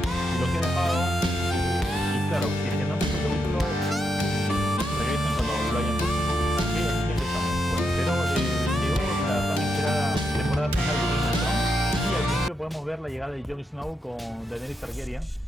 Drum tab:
CC |---------|---------|---------|---------|
RD |x--x--x--|x--x--x--|x--x--x--|x--x--x--|
SD |------o--|------o--|------o--|------o--|
T2 |---------|---------|---------|---------|
FT |---------|---------|---------|---------|
BD |o--------|o--------|o--------|o--------|

CC |---------|---------|x--------|
RD |x--x--x--|x--x-----|---x--x--|
SD |------o--|------o--|---o--o--|
T2 |---------|-------o-|---------|
FT |---------|--------o|---------|
BD |o--------|o--------|o--------|